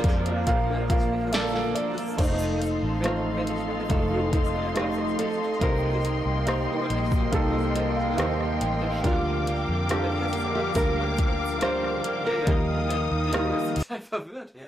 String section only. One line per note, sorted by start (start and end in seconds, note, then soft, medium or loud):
0.00 2.15 F3 medium
0.00 2.15 A#3 medium
2.18 5.58 A4 medium
2.18 9.00 D#5 medium
2.18 5.58 F5 medium
2.18 9.00 C6 medium
5.61 9.01 A#3 medium
5.61 13.83 G5 medium
9.04 13.83 A#4 medium
9.04 13.83 F5 medium
9.04 12.44 D6 medium
12.48 13.83 D#6 medium